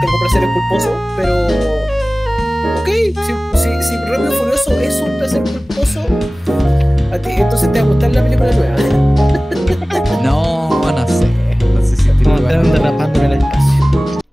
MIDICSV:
0, 0, Header, 1, 6, 480
1, 0, Start_track
1, 0, Tempo, 384862
1, 87, Time_signature, 3, 2, 24, 8
1, 17721, End_track
2, 0, Start_track
2, 0, Title_t, "Soprano saxophone"
2, 0, Program_c, 0, 64
2, 93, Note_on_c, 0, 84, 101
2, 417, Note_on_c, 0, 82, 91
2, 436, Note_off_c, 0, 84, 0
2, 1063, Note_on_c, 0, 68, 80
2, 1082, Note_off_c, 0, 82, 0
2, 1536, Note_off_c, 0, 68, 0
2, 1546, Note_on_c, 0, 77, 91
2, 1864, Note_on_c, 0, 75, 79
2, 1882, Note_off_c, 0, 77, 0
2, 2355, Note_on_c, 0, 73, 83
2, 2374, Note_off_c, 0, 75, 0
2, 2516, Note_on_c, 0, 72, 84
2, 2535, Note_off_c, 0, 73, 0
2, 2826, Note_on_c, 0, 70, 99
2, 2845, Note_off_c, 0, 72, 0
2, 3648, Note_off_c, 0, 70, 0
2, 3946, Note_on_c, 0, 68, 76
2, 4382, Note_off_c, 0, 68, 0
2, 4412, Note_on_c, 0, 77, 81
2, 5316, Note_off_c, 0, 77, 0
2, 5370, Note_on_c, 0, 73, 78
2, 5657, Note_off_c, 0, 73, 0
2, 5681, Note_on_c, 0, 73, 89
2, 5754, Note_off_c, 0, 73, 0
2, 5865, Note_on_c, 0, 75, 83
2, 6761, Note_off_c, 0, 75, 0
2, 17721, End_track
3, 0, Start_track
3, 0, Title_t, "Upright piano"
3, 0, Program_c, 1, 0
3, 402, Note_on_c, 1, 56, 64
3, 405, Note_on_c, 1, 61, 59
3, 405, Note_on_c, 1, 66, 58
3, 417, Note_on_c, 1, 72, 63
3, 552, Note_off_c, 1, 56, 0
3, 553, Note_off_c, 1, 61, 0
3, 553, Note_off_c, 1, 66, 0
3, 559, Note_off_c, 1, 72, 0
3, 890, Note_on_c, 1, 58, 73
3, 892, Note_on_c, 1, 63, 69
3, 902, Note_on_c, 1, 68, 65
3, 904, Note_on_c, 1, 73, 83
3, 1036, Note_off_c, 1, 58, 0
3, 1037, Note_off_c, 1, 63, 0
3, 1042, Note_off_c, 1, 68, 0
3, 1043, Note_off_c, 1, 73, 0
3, 1847, Note_on_c, 1, 58, 67
3, 1855, Note_on_c, 1, 68, 66
3, 1857, Note_on_c, 1, 63, 60
3, 1859, Note_on_c, 1, 73, 69
3, 1994, Note_off_c, 1, 58, 0
3, 1998, Note_off_c, 1, 68, 0
3, 1999, Note_off_c, 1, 63, 0
3, 2000, Note_off_c, 1, 73, 0
3, 3285, Note_on_c, 1, 58, 77
3, 3286, Note_on_c, 1, 63, 69
3, 3293, Note_on_c, 1, 68, 73
3, 3299, Note_on_c, 1, 73, 82
3, 3432, Note_off_c, 1, 58, 0
3, 3433, Note_off_c, 1, 63, 0
3, 3436, Note_off_c, 1, 68, 0
3, 3439, Note_off_c, 1, 73, 0
3, 4394, Note_on_c, 1, 60, 65
3, 4401, Note_on_c, 1, 65, 60
3, 4406, Note_on_c, 1, 70, 58
3, 4413, Note_on_c, 1, 75, 70
3, 5129, Note_off_c, 1, 60, 0
3, 5132, Note_off_c, 1, 65, 0
3, 5135, Note_off_c, 1, 70, 0
3, 5138, Note_off_c, 1, 75, 0
3, 5206, Note_on_c, 1, 56, 74
3, 5208, Note_on_c, 1, 61, 63
3, 5214, Note_on_c, 1, 72, 76
3, 5215, Note_on_c, 1, 66, 63
3, 5350, Note_off_c, 1, 56, 0
3, 5351, Note_off_c, 1, 61, 0
3, 5354, Note_off_c, 1, 72, 0
3, 5355, Note_off_c, 1, 66, 0
3, 5855, Note_on_c, 1, 56, 60
3, 5860, Note_on_c, 1, 61, 57
3, 5863, Note_on_c, 1, 66, 54
3, 5865, Note_on_c, 1, 72, 69
3, 6577, Note_off_c, 1, 56, 0
3, 6580, Note_off_c, 1, 61, 0
3, 6581, Note_off_c, 1, 66, 0
3, 6582, Note_off_c, 1, 72, 0
3, 6640, Note_on_c, 1, 58, 66
3, 6643, Note_on_c, 1, 63, 60
3, 6648, Note_on_c, 1, 68, 56
3, 6648, Note_on_c, 1, 72, 77
3, 6786, Note_off_c, 1, 58, 0
3, 6787, Note_off_c, 1, 63, 0
3, 6790, Note_off_c, 1, 68, 0
3, 6790, Note_off_c, 1, 72, 0
3, 7597, Note_on_c, 1, 53, 68
3, 7600, Note_on_c, 1, 58, 65
3, 7608, Note_on_c, 1, 63, 67
3, 7612, Note_on_c, 1, 68, 79
3, 7743, Note_off_c, 1, 53, 0
3, 7744, Note_off_c, 1, 58, 0
3, 7748, Note_off_c, 1, 63, 0
3, 7750, Note_off_c, 1, 68, 0
3, 8068, Note_on_c, 1, 51, 77
3, 8068, Note_on_c, 1, 56, 67
3, 8069, Note_on_c, 1, 61, 75
3, 8075, Note_on_c, 1, 66, 87
3, 8090, Note_on_c, 1, 75, 75
3, 8095, Note_on_c, 1, 68, 65
3, 8097, Note_on_c, 1, 63, 64
3, 8099, Note_on_c, 1, 70, 64
3, 8217, Note_off_c, 1, 51, 0
3, 8218, Note_off_c, 1, 56, 0
3, 8218, Note_off_c, 1, 61, 0
3, 8221, Note_off_c, 1, 66, 0
3, 8240, Note_off_c, 1, 75, 0
3, 8243, Note_off_c, 1, 68, 0
3, 8244, Note_off_c, 1, 63, 0
3, 8245, Note_off_c, 1, 70, 0
3, 8282, Note_on_c, 1, 77, 80
3, 8284, Note_on_c, 1, 65, 54
3, 8286, Note_on_c, 1, 70, 53
3, 8291, Note_on_c, 1, 73, 61
3, 9000, Note_off_c, 1, 77, 0
3, 9002, Note_off_c, 1, 65, 0
3, 9002, Note_off_c, 1, 70, 0
3, 9005, Note_off_c, 1, 73, 0
3, 9041, Note_on_c, 1, 66, 70
3, 9042, Note_on_c, 1, 78, 81
3, 9195, Note_off_c, 1, 66, 0
3, 9196, Note_off_c, 1, 78, 0
3, 9223, Note_on_c, 1, 80, 86
3, 9225, Note_on_c, 1, 68, 73
3, 9225, Note_on_c, 1, 75, 70
3, 9228, Note_on_c, 1, 77, 68
3, 9498, Note_off_c, 1, 68, 0
3, 9502, Note_on_c, 1, 53, 80
3, 9504, Note_on_c, 1, 58, 73
3, 9513, Note_on_c, 1, 63, 70
3, 9517, Note_on_c, 1, 68, 89
3, 9654, Note_off_c, 1, 80, 0
3, 9655, Note_off_c, 1, 75, 0
3, 9658, Note_off_c, 1, 77, 0
3, 10116, Note_off_c, 1, 53, 0
3, 10117, Note_off_c, 1, 58, 0
3, 10122, Note_off_c, 1, 63, 0
3, 10123, Note_off_c, 1, 68, 0
3, 10187, Note_on_c, 1, 68, 51
3, 10188, Note_on_c, 1, 70, 47
3, 10188, Note_on_c, 1, 75, 66
3, 10194, Note_on_c, 1, 63, 51
3, 10471, Note_off_c, 1, 70, 0
3, 10474, Note_off_c, 1, 68, 0
3, 10474, Note_off_c, 1, 75, 0
3, 10478, Note_off_c, 1, 63, 0
3, 10480, Note_on_c, 1, 77, 85
3, 10486, Note_on_c, 1, 73, 63
3, 10488, Note_on_c, 1, 65, 65
3, 10489, Note_on_c, 1, 70, 70
3, 10940, Note_on_c, 1, 56, 88
3, 10946, Note_on_c, 1, 61, 79
3, 10948, Note_on_c, 1, 72, 92
3, 10949, Note_on_c, 1, 66, 73
3, 11074, Note_off_c, 1, 77, 0
3, 11077, Note_off_c, 1, 73, 0
3, 11078, Note_off_c, 1, 65, 0
3, 11079, Note_off_c, 1, 70, 0
3, 11123, Note_off_c, 1, 66, 0
3, 11139, Note_on_c, 1, 78, 79
3, 11142, Note_on_c, 1, 66, 60
3, 11430, Note_off_c, 1, 78, 0
3, 11431, Note_off_c, 1, 66, 0
3, 11447, Note_on_c, 1, 80, 77
3, 11450, Note_on_c, 1, 68, 63
3, 11455, Note_on_c, 1, 75, 66
3, 11456, Note_on_c, 1, 77, 61
3, 11555, Note_off_c, 1, 56, 0
3, 11559, Note_off_c, 1, 61, 0
3, 11560, Note_off_c, 1, 72, 0
3, 11883, Note_off_c, 1, 80, 0
3, 11885, Note_off_c, 1, 68, 0
3, 11887, Note_off_c, 1, 75, 0
3, 11888, Note_off_c, 1, 77, 0
3, 11904, Note_on_c, 1, 54, 75
3, 11913, Note_on_c, 1, 60, 66
3, 11918, Note_on_c, 1, 65, 65
3, 11920, Note_on_c, 1, 70, 76
3, 12054, Note_off_c, 1, 54, 0
3, 12059, Note_off_c, 1, 60, 0
3, 12061, Note_off_c, 1, 65, 0
3, 12062, Note_off_c, 1, 70, 0
3, 12405, Note_on_c, 1, 75, 61
3, 12405, Note_on_c, 1, 80, 72
3, 12406, Note_on_c, 1, 68, 68
3, 12407, Note_on_c, 1, 77, 65
3, 12557, Note_off_c, 1, 75, 0
3, 12557, Note_off_c, 1, 80, 0
3, 12558, Note_off_c, 1, 68, 0
3, 12558, Note_off_c, 1, 77, 0
3, 12586, Note_on_c, 1, 82, 80
3, 12587, Note_on_c, 1, 75, 56
3, 12590, Note_on_c, 1, 70, 56
3, 12593, Note_on_c, 1, 77, 60
3, 13315, Note_off_c, 1, 75, 0
3, 13315, Note_off_c, 1, 82, 0
3, 13316, Note_off_c, 1, 70, 0
3, 13318, Note_off_c, 1, 77, 0
3, 13346, Note_on_c, 1, 51, 68
3, 13347, Note_on_c, 1, 56, 67
3, 13355, Note_on_c, 1, 66, 88
3, 13356, Note_on_c, 1, 61, 66
3, 13359, Note_on_c, 1, 84, 97
3, 13367, Note_on_c, 1, 72, 72
3, 13496, Note_off_c, 1, 51, 0
3, 13497, Note_off_c, 1, 56, 0
3, 13501, Note_off_c, 1, 61, 0
3, 13501, Note_off_c, 1, 66, 0
3, 13515, Note_off_c, 1, 84, 0
3, 13519, Note_off_c, 1, 72, 0
3, 13540, Note_on_c, 1, 82, 78
3, 13546, Note_on_c, 1, 75, 71
3, 13547, Note_on_c, 1, 77, 67
3, 13550, Note_on_c, 1, 70, 71
3, 13823, Note_on_c, 1, 53, 73
3, 13829, Note_on_c, 1, 58, 73
3, 13835, Note_on_c, 1, 63, 70
3, 13839, Note_on_c, 1, 65, 91
3, 13975, Note_off_c, 1, 82, 0
3, 13976, Note_off_c, 1, 53, 0
3, 13978, Note_off_c, 1, 75, 0
3, 13979, Note_off_c, 1, 58, 0
3, 13979, Note_off_c, 1, 77, 0
3, 13981, Note_off_c, 1, 70, 0
3, 13982, Note_off_c, 1, 63, 0
3, 13984, Note_off_c, 1, 65, 0
3, 14471, Note_on_c, 1, 54, 61
3, 14471, Note_on_c, 1, 60, 57
3, 14479, Note_on_c, 1, 65, 60
3, 14486, Note_on_c, 1, 70, 67
3, 14757, Note_off_c, 1, 54, 0
3, 14757, Note_off_c, 1, 60, 0
3, 14761, Note_off_c, 1, 65, 0
3, 14765, Note_off_c, 1, 70, 0
3, 15280, Note_on_c, 1, 56, 73
3, 15282, Note_on_c, 1, 51, 75
3, 15289, Note_on_c, 1, 61, 65
3, 15295, Note_on_c, 1, 66, 81
3, 15427, Note_off_c, 1, 51, 0
3, 15427, Note_off_c, 1, 56, 0
3, 15431, Note_off_c, 1, 61, 0
3, 15434, Note_off_c, 1, 66, 0
3, 15746, Note_on_c, 1, 53, 77
3, 15750, Note_on_c, 1, 58, 69
3, 15753, Note_on_c, 1, 63, 65
3, 15756, Note_on_c, 1, 68, 87
3, 15901, Note_off_c, 1, 53, 0
3, 15902, Note_off_c, 1, 58, 0
3, 15904, Note_off_c, 1, 63, 0
3, 15905, Note_off_c, 1, 68, 0
3, 15921, Note_on_c, 1, 56, 72
3, 15923, Note_on_c, 1, 61, 64
3, 15930, Note_on_c, 1, 66, 64
3, 15932, Note_on_c, 1, 72, 77
3, 15965, Note_on_c, 1, 80, 81
3, 16205, Note_off_c, 1, 56, 0
3, 16205, Note_off_c, 1, 61, 0
3, 16209, Note_off_c, 1, 66, 0
3, 16210, Note_off_c, 1, 72, 0
3, 16249, Note_off_c, 1, 80, 0
3, 16260, Note_on_c, 1, 73, 72
3, 16401, Note_on_c, 1, 51, 69
3, 16405, Note_on_c, 1, 61, 60
3, 16407, Note_on_c, 1, 56, 53
3, 16410, Note_on_c, 1, 66, 72
3, 16411, Note_off_c, 1, 73, 0
3, 16438, Note_on_c, 1, 77, 89
3, 16686, Note_off_c, 1, 51, 0
3, 16688, Note_off_c, 1, 61, 0
3, 16689, Note_off_c, 1, 56, 0
3, 16690, Note_off_c, 1, 66, 0
3, 16726, Note_off_c, 1, 77, 0
3, 16741, Note_on_c, 1, 80, 95
3, 16892, Note_off_c, 1, 80, 0
3, 16928, Note_on_c, 1, 82, 83
3, 17213, Note_off_c, 1, 82, 0
3, 17235, Note_on_c, 1, 84, 93
3, 17367, Note_on_c, 1, 58, 55
3, 17368, Note_on_c, 1, 53, 64
3, 17377, Note_on_c, 1, 68, 66
3, 17378, Note_on_c, 1, 63, 60
3, 17380, Note_off_c, 1, 84, 0
3, 17417, Note_on_c, 1, 85, 90
3, 17651, Note_off_c, 1, 53, 0
3, 17651, Note_off_c, 1, 58, 0
3, 17656, Note_off_c, 1, 63, 0
3, 17656, Note_off_c, 1, 68, 0
3, 17660, Note_on_c, 1, 81, 62
3, 17681, Note_off_c, 1, 81, 0
3, 17699, Note_off_c, 1, 85, 0
3, 17721, End_track
4, 0, Start_track
4, 0, Title_t, "Upright bass"
4, 0, Program_c, 2, 32
4, 89, Note_on_c, 2, 34, 83
4, 1479, Note_off_c, 2, 34, 0
4, 1534, Note_on_c, 2, 32, 83
4, 2920, Note_off_c, 2, 32, 0
4, 2972, Note_on_c, 2, 39, 91
4, 4357, Note_off_c, 2, 39, 0
4, 4406, Note_on_c, 2, 39, 85
4, 5626, Note_off_c, 2, 39, 0
4, 5835, Note_on_c, 2, 39, 85
4, 7058, Note_off_c, 2, 39, 0
4, 7264, Note_on_c, 2, 44, 81
4, 7561, Note_off_c, 2, 44, 0
4, 7749, Note_on_c, 2, 41, 90
4, 8217, Note_off_c, 2, 41, 0
4, 8222, Note_on_c, 2, 37, 93
4, 8687, Note_off_c, 2, 37, 0
4, 8695, Note_on_c, 2, 32, 82
4, 9169, Note_off_c, 2, 32, 0
4, 9187, Note_on_c, 2, 34, 93
4, 9650, Note_off_c, 2, 34, 0
4, 9657, Note_on_c, 2, 37, 89
4, 10130, Note_off_c, 2, 37, 0
4, 10140, Note_on_c, 2, 34, 85
4, 10604, Note_off_c, 2, 34, 0
4, 10611, Note_on_c, 2, 36, 90
4, 11086, Note_off_c, 2, 36, 0
4, 11107, Note_on_c, 2, 37, 101
4, 11575, Note_off_c, 2, 37, 0
4, 11583, Note_on_c, 2, 39, 77
4, 12045, Note_off_c, 2, 39, 0
4, 12052, Note_on_c, 2, 41, 83
4, 12516, Note_off_c, 2, 41, 0
4, 12523, Note_on_c, 2, 44, 85
4, 13004, Note_off_c, 2, 44, 0
4, 13019, Note_on_c, 2, 39, 76
4, 13492, Note_off_c, 2, 39, 0
4, 13505, Note_on_c, 2, 41, 90
4, 13976, Note_off_c, 2, 41, 0
4, 13984, Note_on_c, 2, 34, 92
4, 14457, Note_off_c, 2, 34, 0
4, 14466, Note_on_c, 2, 32, 81
4, 14938, Note_off_c, 2, 32, 0
4, 14948, Note_on_c, 2, 30, 86
4, 15420, Note_off_c, 2, 30, 0
4, 15437, Note_on_c, 2, 29, 88
4, 15905, Note_off_c, 2, 29, 0
4, 15920, Note_on_c, 2, 34, 80
4, 16388, Note_off_c, 2, 34, 0
4, 16396, Note_on_c, 2, 36, 93
4, 16692, Note_off_c, 2, 36, 0
4, 16879, Note_on_c, 2, 37, 93
4, 17350, Note_off_c, 2, 37, 0
4, 17364, Note_on_c, 2, 39, 87
4, 17721, Note_off_c, 2, 39, 0
4, 17721, End_track
5, 0, Start_track
5, 0, Title_t, "Muted upright bass strokes"
5, 5676, Note_on_c, 9, 29, 36
5, 5801, Note_off_c, 9, 29, 0
5, 7110, Note_on_c, 9, 29, 37
5, 7235, Note_off_c, 9, 29, 0
5, 7579, Note_on_c, 9, 29, 39
5, 7704, Note_off_c, 9, 29, 0
5, 16711, Note_on_c, 9, 29, 43
5, 16836, Note_off_c, 9, 29, 0
5, 17721, End_track
6, 0, Start_track
6, 0, Title_t, "Drums"
6, 81, Note_on_c, 9, 46, 39
6, 206, Note_off_c, 9, 46, 0
6, 390, Note_on_c, 9, 51, 66
6, 395, Note_on_c, 9, 36, 73
6, 514, Note_off_c, 9, 51, 0
6, 520, Note_off_c, 9, 36, 0
6, 1043, Note_on_c, 9, 42, 50
6, 1167, Note_off_c, 9, 42, 0
6, 1359, Note_on_c, 9, 46, 38
6, 1483, Note_off_c, 9, 46, 0
6, 1529, Note_on_c, 9, 46, 43
6, 1653, Note_off_c, 9, 46, 0
6, 1837, Note_on_c, 9, 38, 47
6, 1962, Note_off_c, 9, 38, 0
6, 2005, Note_on_c, 9, 42, 52
6, 2130, Note_off_c, 9, 42, 0
6, 2488, Note_on_c, 9, 46, 47
6, 2612, Note_off_c, 9, 46, 0
6, 2970, Note_on_c, 9, 46, 41
6, 3095, Note_off_c, 9, 46, 0
6, 3445, Note_on_c, 9, 42, 50
6, 3570, Note_off_c, 9, 42, 0
6, 3755, Note_on_c, 9, 46, 36
6, 3879, Note_off_c, 9, 46, 0
6, 3923, Note_on_c, 9, 46, 48
6, 4048, Note_off_c, 9, 46, 0
6, 4400, Note_on_c, 9, 46, 46
6, 4524, Note_off_c, 9, 46, 0
6, 4877, Note_on_c, 9, 42, 55
6, 5002, Note_off_c, 9, 42, 0
6, 5191, Note_on_c, 9, 46, 33
6, 5316, Note_off_c, 9, 46, 0
6, 5355, Note_on_c, 9, 46, 43
6, 5480, Note_off_c, 9, 46, 0
6, 5834, Note_on_c, 9, 46, 46
6, 5958, Note_off_c, 9, 46, 0
6, 6310, Note_on_c, 9, 48, 43
6, 6435, Note_off_c, 9, 48, 0
6, 6623, Note_on_c, 9, 48, 62
6, 6748, Note_off_c, 9, 48, 0
6, 6790, Note_on_c, 9, 38, 58
6, 6915, Note_off_c, 9, 38, 0
6, 7103, Note_on_c, 9, 38, 79
6, 7228, Note_off_c, 9, 38, 0
6, 7267, Note_on_c, 9, 36, 74
6, 7268, Note_on_c, 9, 38, 39
6, 7268, Note_on_c, 9, 49, 73
6, 7392, Note_off_c, 9, 36, 0
6, 7392, Note_off_c, 9, 38, 0
6, 7392, Note_off_c, 9, 49, 0
6, 7579, Note_on_c, 9, 36, 51
6, 7704, Note_off_c, 9, 36, 0
6, 7745, Note_on_c, 9, 44, 53
6, 7745, Note_on_c, 9, 51, 64
6, 7869, Note_off_c, 9, 44, 0
6, 7869, Note_off_c, 9, 51, 0
6, 8059, Note_on_c, 9, 51, 49
6, 8184, Note_off_c, 9, 51, 0
6, 8231, Note_on_c, 9, 51, 60
6, 8355, Note_off_c, 9, 51, 0
6, 8704, Note_on_c, 9, 51, 55
6, 8829, Note_off_c, 9, 51, 0
6, 9021, Note_on_c, 9, 51, 44
6, 9145, Note_off_c, 9, 51, 0
6, 9190, Note_on_c, 9, 51, 54
6, 9315, Note_off_c, 9, 51, 0
6, 9666, Note_on_c, 9, 44, 59
6, 9666, Note_on_c, 9, 51, 70
6, 9791, Note_off_c, 9, 44, 0
6, 9791, Note_off_c, 9, 51, 0
6, 9980, Note_on_c, 9, 51, 50
6, 10105, Note_off_c, 9, 51, 0
6, 10144, Note_on_c, 9, 51, 59
6, 10269, Note_off_c, 9, 51, 0
6, 10453, Note_on_c, 9, 36, 64
6, 10578, Note_off_c, 9, 36, 0
6, 10623, Note_on_c, 9, 44, 64
6, 10623, Note_on_c, 9, 51, 65
6, 10747, Note_off_c, 9, 44, 0
6, 10747, Note_off_c, 9, 51, 0
6, 10935, Note_on_c, 9, 38, 48
6, 10936, Note_on_c, 9, 51, 45
6, 11060, Note_off_c, 9, 38, 0
6, 11061, Note_off_c, 9, 51, 0
6, 11103, Note_on_c, 9, 51, 57
6, 11228, Note_off_c, 9, 51, 0
6, 11415, Note_on_c, 9, 38, 53
6, 11539, Note_off_c, 9, 38, 0
6, 11587, Note_on_c, 9, 51, 62
6, 11712, Note_off_c, 9, 51, 0
6, 11898, Note_on_c, 9, 38, 39
6, 12022, Note_off_c, 9, 38, 0
6, 12061, Note_on_c, 9, 51, 64
6, 12186, Note_off_c, 9, 51, 0
6, 12539, Note_on_c, 9, 38, 42
6, 12540, Note_on_c, 9, 44, 50
6, 12540, Note_on_c, 9, 51, 69
6, 12663, Note_off_c, 9, 38, 0
6, 12665, Note_off_c, 9, 44, 0
6, 12665, Note_off_c, 9, 51, 0
6, 12851, Note_on_c, 9, 36, 55
6, 12854, Note_on_c, 9, 51, 50
6, 12975, Note_off_c, 9, 36, 0
6, 12979, Note_off_c, 9, 51, 0
6, 13019, Note_on_c, 9, 51, 63
6, 13144, Note_off_c, 9, 51, 0
6, 13333, Note_on_c, 9, 38, 37
6, 13458, Note_off_c, 9, 38, 0
6, 13500, Note_on_c, 9, 44, 53
6, 13500, Note_on_c, 9, 51, 77
6, 13625, Note_off_c, 9, 44, 0
6, 13625, Note_off_c, 9, 51, 0
6, 13818, Note_on_c, 9, 38, 42
6, 13819, Note_on_c, 9, 51, 50
6, 13942, Note_off_c, 9, 38, 0
6, 13944, Note_off_c, 9, 51, 0
6, 13986, Note_on_c, 9, 51, 64
6, 14111, Note_off_c, 9, 51, 0
6, 14468, Note_on_c, 9, 51, 62
6, 14593, Note_off_c, 9, 51, 0
6, 14953, Note_on_c, 9, 44, 57
6, 14953, Note_on_c, 9, 51, 75
6, 15077, Note_off_c, 9, 44, 0
6, 15077, Note_off_c, 9, 51, 0
6, 15268, Note_on_c, 9, 51, 46
6, 15393, Note_off_c, 9, 51, 0
6, 15430, Note_on_c, 9, 51, 56
6, 15555, Note_off_c, 9, 51, 0
6, 15745, Note_on_c, 9, 38, 36
6, 15870, Note_off_c, 9, 38, 0
6, 15916, Note_on_c, 9, 51, 65
6, 16040, Note_off_c, 9, 51, 0
6, 16398, Note_on_c, 9, 44, 56
6, 16398, Note_on_c, 9, 51, 69
6, 16523, Note_off_c, 9, 44, 0
6, 16523, Note_off_c, 9, 51, 0
6, 16711, Note_on_c, 9, 36, 58
6, 16718, Note_on_c, 9, 51, 51
6, 16836, Note_off_c, 9, 36, 0
6, 16843, Note_off_c, 9, 51, 0
6, 16878, Note_on_c, 9, 51, 70
6, 17002, Note_off_c, 9, 51, 0
6, 17040, Note_on_c, 9, 38, 33
6, 17165, Note_off_c, 9, 38, 0
6, 17199, Note_on_c, 9, 38, 45
6, 17324, Note_off_c, 9, 38, 0
6, 17369, Note_on_c, 9, 51, 59
6, 17494, Note_off_c, 9, 51, 0
6, 17526, Note_on_c, 9, 38, 33
6, 17651, Note_off_c, 9, 38, 0
6, 17721, End_track
0, 0, End_of_file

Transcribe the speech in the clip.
tengo placeres culposos, pero. Ok, si, si, si Rápido Furioso es un placer culposo, a ti, entonces te va a gustar la película nueva. No, no sé. No sé si estoy Como están derrapando en el espacio.